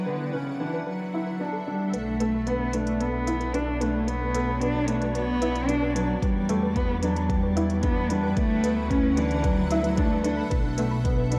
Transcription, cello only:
0.07 D3
0.34 C#3
0.61 E3
0.87 F#3
1.68 G3
1.94 A3
2.47 B3
2.74 A3
3.01 B3
3.55 D4
3.82 A3
4.08 B3
4.61 D4
4.88 A3
5.14 B3
5.67 D4
5.95 F#3
6.22 G3
6.75 B3
7.02 F#3
7.29 G3
7.83 B3
8.10 G3
8.37 A3
8.90 C#4
9.18 E3
9.45 F#3
9.52 G3
9.58 F#3
9.97 A3

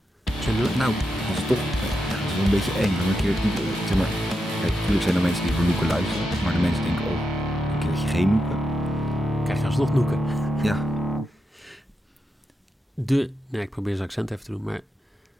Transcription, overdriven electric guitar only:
0.27 D2 A2 D3
0.45 D2 A2 D3
0.63 D2 A2 D3
0.81 D2 A2 D3
1.00 D2 A2 D3
1.19 D2 A2 D3
1.37 D2 A2 D3
1.55 D2 A2 D3
1.74 D2 A2 D3
1.91 D2 A2 D3
2.09 D2 A2 D3
2.28 D2 A2 D3
2.45 D2 A2 D3
2.63 D2 A2 D3
2.81 D2 A2 D3
3.00 A2 E3 A3
3.18 A2 E3 A3
3.36 A2 E3 A3
3.54 A2 E3 A3
3.73 A2 E3 A3
3.92 A2 E3 A3
4.10 A2 E3 A3
4.29 A2 E3 A3
4.50 A2 E3 A3
4.69 A2 E3 A3
4.88 A2 E3 A3
5.08 A2 E3 A3
5.28 A2 E3 A3
5.48 A2 E3 A3
5.68 A2 E3 A3
5.89 A2 E3 A3
6.11 A2 E3 A3
6.31 D2 A2 D3

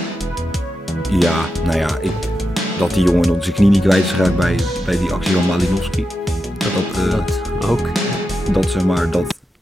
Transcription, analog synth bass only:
0.21 E1
0.38 E1
0.88 E2
1.05 B1
1.56 E1
1.72 E1
2.06 A1
2.23 A1
2.40 A1
2.90 A1
3.07 A1
3.58 B1
3.75 F#1
4.25 A1
4.42 B1
4.76 E1
4.92 E1
5.09 E1
5.60 E1
5.77 E1
6.27 E2
6.44 B1
6.95 B1
7.11 E1
7.45 E1
7.62 E1
7.79 E1
8.29 E1
8.46 E1
8.97 E2
9.14 B1

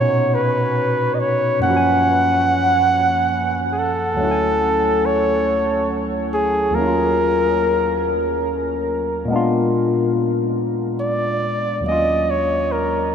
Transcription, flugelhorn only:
Already playing: C#5
0.34 B4
1.14 D#5
1.19 C#5
1.62 F#5
3.72 G#4
3.78 A4
5.06 C#5
6.34 G#4
6.75 A#4
11.00 D5
11.88 D#5
12.30 C#5
12.72 A#4

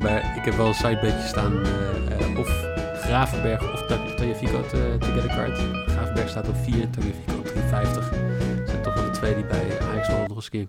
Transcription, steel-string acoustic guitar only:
0.24 C#3 E3 A3 C#4 F#4
0.51 C#3 E3 A3 C#4 F#4
0.80 C#3 E3 A3 C#4 F#4
1.08 C#3 E3 A3 C#4 F#4
1.37 B2 F#3 A3 D#4 F#4
1.64 B2 F#3 A3 D#4 F#4
1.92 B2 F#3 A3 D#4 F#4
2.21 B2 F#3 A3 D#4 F#4
2.49 E3 B3 D#4 G#4
2.76 E3 B3 D#4 G#4
3.05 E3 B3 D#4 G#4
3.33 E3 B3 D#4 G#4
3.61 C#3 E3 A3 C#4 A4
3.89 C#3 E3 A3 C#4 A4
4.18 C#3 E3 A3 C#4 A4
4.46 C#3 E3 A3 C#4 A4
4.74 B2 F#3 A3 D#4 F#4
5.03 B2 F#3 A3 D#4 F#4
5.32 B2 F#3 A3 D#4 F#4
5.59 B2 F#3 A3 D#4 F#4
5.88 E3 B3 D#4 G#4
6.16 E3 B3 D#4 G#4
6.44 E3 B3 D#4 G#4
6.72 E3 B3 D#4 G#4
7.00 E3 B3 D#4 G#4
7.28 E3 B3 D#4 G#4
7.56 E3 B3 D#4 G#4
7.83 E3 B3 D#4 G#4
8.12 B2 F#3 A3 D#4 F#4
8.40 B2 F#3 A3 D#4 F#4
8.68 B2 F#3 A3 D#4 F#4
8.96 B2 F#3 A3 D#4 F#4
9.25 E3 A#3 C#4 F#4 A#4
9.53 E3 A#3 C#4 F#4 A#4
9.81 E3 A#3 C#4 F#4 A#4
10.10 E3 A#3 C#4 F#4 A#4

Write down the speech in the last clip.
Maar ik heb wel een sidebedje staan. eh, eh, of Gravenberg of Ta- Tagliafico te, te get a card. Gravenberg staat op 4, Tagliafico op 3,50. Dat zijn toch wel de twee die bij Ajax wel nog eens een keer een